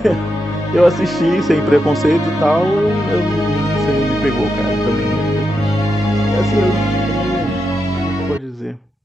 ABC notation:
X:1
M:3/4
L:1/16
Q:1/4=65
K:Dblyd
V:1 name="Violin section"
d12 | e12 | f8 _f4 |]
V:2 name="Violin section"
A, D E F E D A, D E F E D | B, E A B A E B, E A B A E | D F A B A F D F D _F _G B |]
V:3 name="Viola section"
E12- | E12 | D12 |]
V:4 name="Grand piano"
A,,2 E,2 [DEF]2 D2 [DEF]2 E,2 | A,,2 E,2 [B,EA]2 B,2 [B,EA]2 E,2 | A,,2 A,2 [B,DF]2 B,2 _G,,2 [D_F]2 |]
V:5 name="Cello section" clef=bass
A,,12 | A,,12- | A,,8 _G,,4 |]
V:6 name="Double bass section" clef=bass
A,,,12 | A,,,12- | A,,,8 _G,,,4 |]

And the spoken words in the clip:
eu assisti sem preconceito e tal, eu, eu não sei, não me pegou, cara, também, eu não, é assim, eu, é, como é que eu posso dizer?